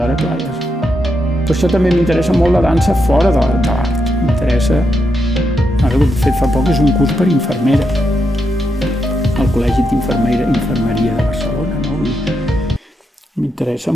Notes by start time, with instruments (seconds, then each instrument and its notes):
Already playing: 808-style bass C2, ambient pad D#3 A#3 C4 G4, synth texture A#3 D#4 C5, felt piano F5
0.18 snare, closed hi-hat
0.40 closed hi-hat
0.61 closed hi-hat
0.82 808-style bass C2, felt piano D#5, kick, cross-stick
1.05 felt piano D5, closed hi-hat
1.48 closed hi-hat
1.69 closed hi-hat
1.91 felt piano C5, snare, closed hi-hat
2.12 felt piano D#5, closed hi-hat
2.34 808-style bass C2, kick, closed hi-hat
2.46 cross-stick
2.56 808-style bass C2, kick
2.77 808-style bass A#1, ambient pad D3 G#3 F4, synth texture G#4 D5, felt piano G5, kick, closed hi-hat
3.20 felt piano F5, closed hi-hat
3.42 closed hi-hat
3.64 snare, closed hi-hat
3.85 closed hi-hat
4.06 closed hi-hat
4.28 808-style bass A#1, felt piano D#5, kick, cross-stick
4.50 felt piano D5, closed hi-hat
4.93 closed hi-hat
5.14 open hi-hat
5.36 felt piano C5, snare, closed hi-hat
5.57 808-style bass A#1, felt piano A#4, kick, closed hi-hat
5.79 808-style bass A#1, kick, closed hi-hat
5.91 cross-stick
6.01 808-style bass A#1, kick, cross-stick
6.22 808-style bass G#1, ambient pad D#3 C4 G4, synth texture G#3 G4 C5, felt piano G5, kick, closed hi-hat
6.66 felt piano F5, closed hi-hat
6.87 closed hi-hat
7.09 snare, closed hi-hat
7.30 closed hi-hat
7.52 closed hi-hat
7.73 808-style bass G#1, felt piano D#5, kick, cross-stick
7.95 felt piano D5, closed hi-hat
8.38 closed hi-hat
8.60 closed hi-hat
8.81 felt piano C5, snare, closed hi-hat
9.03 felt piano D#5, closed hi-hat
9.24 808-style bass G#1, kick, closed hi-hat
9.36 cross-stick
9.46 808-style bass G#1, kick
9.68 808-style bass F1, ambient pad C4 F4, synth texture D#4 F4, felt piano G5, kick, closed hi-hat
10.11 felt piano F5, closed hi-hat
10.32 closed hi-hat
10.54 snare, closed hi-hat
10.76 closed hi-hat
10.97 closed hi-hat
11.18 808-style bass F1, felt piano D#5, kick, cross-stick
11.41 felt piano D5, closed hi-hat
11.84 closed hi-hat
12.05 open hi-hat
12.27 felt piano C5, snare, closed hi-hat
12.48 808-style bass F1, felt piano A#4, kick, closed hi-hat
12.70 808-style bass F1, kick, closed hi-hat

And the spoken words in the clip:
ara, clar, ja per això també m'interessa molt la dansa fora de, de l'art. M'interessa, ara el que he fet fa poc és un curs per infermera, al Col·legi d'Infermeria de Barcelona. No? M'interessa